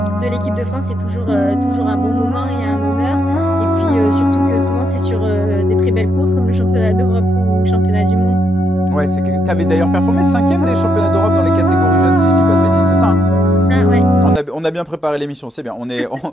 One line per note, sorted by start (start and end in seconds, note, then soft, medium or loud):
0.00 1.28 F#2 medium
0.00 1.26 F#3 medium
0.00 0.72 G#3 medium
0.00 3.68 C#4 medium
0.00 1.29 F#4 medium
0.00 1.27 G#4 medium
0.00 14.36 C#5 medium
1.28 14.36 F#2 medium
1.28 14.36 F#3 medium
1.28 2.35 B3 medium
1.28 14.36 C#4 medium
1.28 12.52 F#4 medium
2.33 3.39 C#4 medium
3.37 3.92 E4 medium
3.90 4.95 C#4 medium
4.88 12.41 F#5 medium
9.61 14.36 C#4 medium
9.61 10.64 C#4 medium
10.62 11.70 E4 medium
11.51 14.36 G#4 medium
11.68 12.20 F#4 medium
12.19 13.25 E4 medium
13.79 14.36 B3 medium